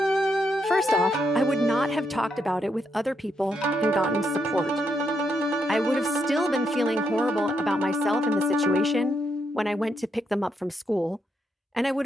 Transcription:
0.00 2.29 E3 medium
0.00 0.61 G4 loud
0.00 0.83 G4 medium
0.00 0.65 G5 loud
0.63 0.80 A4 medium
0.63 0.86 A5 loud
0.83 0.91 C5 medium
0.87 1.13 A4 loud
0.87 1.15 A4 loud
0.87 1.15 A5 loud
1.13 3.50 D3 medium
1.13 2.26 D4 medium
1.13 2.27 D4 medium
1.13 2.29 D5 loud
1.13 high woodblock medium
2.31 high woodblock soft
2.31 low woodblock soft
3.51 10.14 D3 medium
3.56 9.21 A3 medium
3.61 8.36 D4 medium
3.61 3.74 D4 medium
3.61 3.71 D4 medium
3.61 8.07 D5 medium
3.61 high woodblock medium
3.72 3.82 D4 medium
3.72 3.84 E4 medium
3.83 3.93 D4 medium
3.83 3.92 D4 medium
3.91 4.02 D4 medium
3.91 4.06 E4 medium
4.04 4.13 D4 medium
4.04 4.18 D4 medium
4.15 4.23 D4 medium
4.15 4.29 E4 medium
4.24 4.33 D4 medium
4.24 4.42 D4 medium
4.35 4.44 D4 medium
4.40 4.53 E4 medium
4.45 4.55 D4 medium
4.51 4.64 D4 medium
4.58 4.67 D4 medium
4.62 4.73 E4 medium
4.69 4.76 D4 medium
4.69 4.85 D4 medium
4.78 4.86 D4 medium
4.84 4.97 D4 medium
4.84 4.95 E4 medium
4.94 5.08 D4 medium
5.00 5.07 D4 medium
5.06 5.18 D4 medium
5.06 5.18 E4 medium
5.16 5.30 D4 medium
5.16 5.28 D4 medium
5.29 5.39 D4 medium
5.29 5.41 E4 medium
5.40 5.54 D4 medium
5.40 5.50 D4 medium
5.52 5.61 D4 medium
5.52 5.65 E4 medium
5.62 5.71 D4 medium
5.62 5.78 D4 medium
5.73 5.82 D4 medium
5.73 5.88 E4 medium
5.85 5.93 D4 medium
5.85 5.98 D4 medium
5.94 6.03 D4 medium
5.94 6.10 E4 medium
6.05 6.13 D4 medium
6.05 6.22 D4 medium
6.15 6.23 D4 medium
6.20 6.33 D4 medium
6.20 6.32 E4 medium
6.30 6.44 D4 medium
6.37 6.44 D4 medium
6.43 6.54 D4 medium
6.43 6.54 E4 medium
6.53 6.65 D4 medium
6.53 6.64 D4 medium
6.64 6.72 D4 medium
6.64 6.76 E4 medium
6.73 6.84 D4 medium
6.73 6.88 D4 medium
6.86 6.95 D4 medium
6.86 6.98 E4 medium
6.96 7.09 D4 medium
6.96 7.05 D4 medium
7.06 7.16 D4 medium
7.06 7.21 E4 medium
7.18 7.27 D4 medium
7.18 7.32 D4 medium
7.28 7.37 D4 medium
7.28 7.43 E4 medium
7.38 7.47 D4 medium
7.38 7.55 D4 medium
7.48 7.57 D4 medium
7.53 7.64 E4 medium
7.58 7.68 D4 medium
7.63 9.98 D4 loud
7.71 7.80 D4 medium
7.81 7.90 D4 medium
7.93 8.00 D4 medium
8.01 8.11 D4 medium
8.13 8.22 D4 medium
8.23 8.31 D4 medium
8.32 8.40 D4 medium
8.41 8.52 D4 medium
8.53 8.62 D4 medium
8.63 8.73 D4 medium
8.76 8.85 D4 medium

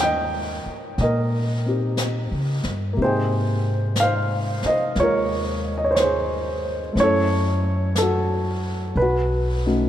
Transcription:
0.00 0.61 D#2 medium
0.00 2.95 G3 soft
0.00 2.92 A#3 soft
0.00 2.99 C#4 soft
0.00 3.01 F4 medium
0.00 1.03 A#4 medium
0.00 2.99 C#5 medium
0.00 0.96 D#5 medium
0.00 1.02 G5 medium
0.66 muted upright bass stroke soft
0.98 2.27 A#2 medium
0.98 2.63 D#5 medium
0.98 brush sweep soft
0.98 snare soft
1.03 2.64 A#4 medium
1.66 2.98 C4 soft
1.66 2.98 D#4 soft
1.66 2.99 G4 soft
1.97 brush sweep soft
1.97 snare soft
1.97 hi-hat pedal soft
2.31 2.62 C#3 medium
2.63 2.95 G2 medium
2.63 snare soft
2.93 4.61 G#2 medium
2.93 6.95 A#3 soft
2.93 brush sweep soft
2.97 6.97 C3 soft
2.97 6.98 D#4 soft
3.02 3.97 G#4 medium
3.02 4.01 C5 medium
3.02 7.00 G5 soft
3.96 brush sweep soft
3.96 snare soft
3.96 hi-hat pedal medium
4.00 4.62 C5 medium
4.00 4.67 F5 medium
4.62 4.96 D#5 medium
4.62 muted upright bass stroke soft
4.62 snare soft
4.69 4.98 C5 medium
4.95 6.92 D#2 medium
4.95 6.97 G#3 soft
4.95 brush sweep soft
4.95 snare soft
5.00 6.98 F4 soft
5.00 5.72 A#4 medium
5.00 5.71 C#5 medium
5.78 5.81 D#5 medium
5.84 5.88 C#5 medium
5.91 5.94 C5 medium
5.95 5.99 C#5 medium
5.95 brush sweep soft
5.95 snare soft
5.95 hi-hat pedal soft
6.00 6.78 C5 medium
6.04 6.80 G#4 medium
6.93 8.92 F#2 medium
6.93 8.94 A3 soft
6.93 8.96 C#4 soft
6.97 8.98 E4 soft
6.97 7.94 C#5 medium
6.97 brush sweep soft
6.97 snare soft
7.03 7.96 A4 medium
7.96 8.93 A4 medium
7.96 brush sweep soft
7.96 snare soft
7.96 hi-hat pedal medium
8.02 8.95 F#4 medium
8.95 9.89 B1 medium
8.95 9.89 B4 medium
8.95 brush sweep soft
9.02 9.66 F#4 medium
9.66 9.89 A3 soft
9.66 9.89 C#4 soft
9.66 9.89 D#4 soft
9.66 9.89 F#4 soft

